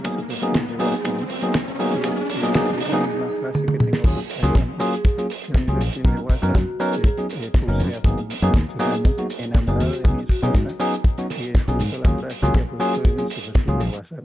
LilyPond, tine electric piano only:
\new Staff \with { instrumentName = "Tine electric piano" } { \time 4/4 \key ees \minor \tempo 4 = 120 <fis ais b dis' aes'>16 r8 <fis ais b dis' aes'>16 r8 <fis ais b dis' aes'>16 r16 <fis ais b dis' aes'>16 r8 <fis ais b dis' aes'>16 r8 <fis ais b dis' aes'>16 r16 | <ges bes ces' ees' aes'>16 r8 <ges bes ces' ees' aes'>16 <ges bes ces' ees' aes'>16 r8 <ges bes ces' ees' aes'>16 r2 | <ges bes des' f' aes'>16 r8 <ges bes des' f' aes'>16 r8 <ges bes des' f' aes'>16 r8 <ges bes des' f' aes'>16 r8. <ges bes des' f' aes'>16 r8 | <fis b cis' dis' ais'>16 r8 <fis b cis' dis' ais'>16 r8 <fis b cis' dis' ais'>16 r8 <fis b cis' dis' aes'>16 r8. <fis b cis' dis' ais'>16 r8 |
<ges bes ces' ees' aes'>16 r8 <ges bes ces' ees' aes'>16 r8 <ges bes ces' ees' aes'>16 r8 <ges bes ces' ees' ges'>16 r8. <ges bes ces' ees' aes'>16 r8 | <ges ces' des' ees' aes'>16 r8 <ges ces' des' ees' aes'>16 r8 <ges ces' des' ees' aes'>16 r8 <ges ces' des' ees' ges'>16 r8. <ges ces' des' ees' aes'>16 r8 | <ges bes des' f' aes'>16 r8 <ges bes des' f' aes'>16 r8 <ges bes des' f' aes'>16 r8 <ges bes des' f' aes'>16 r8. <ges bes des' f' aes'>16 r8 | }